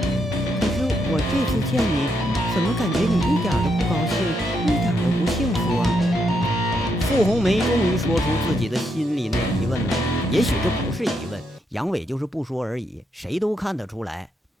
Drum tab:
CC |----------------|----------------|----------------|x---------------|
HH |o-o-o-o-o-o-o-o-|o-o-o-o-o-o-o-o-|o-o-o-o---------|----o---o---o---|
SD |----oo------o---|----oo------o---|----oo--oo------|----o-------o---|
T1 |----------------|----------------|-----------o----|----------------|
T2 |----------------|----------------|------------o---|----------------|
FT |----------------|----------------|--------------oo|----------------|
BD |o-----o-o-o-----|o-----o-o-o-----|o-----o-o-------|o-------o-------|

CC |----------------|
HH |o---o---o---o---|
SD |----o-------o---|
T1 |----------------|
T2 |----------------|
FT |----------------|
BD |o-------o-------|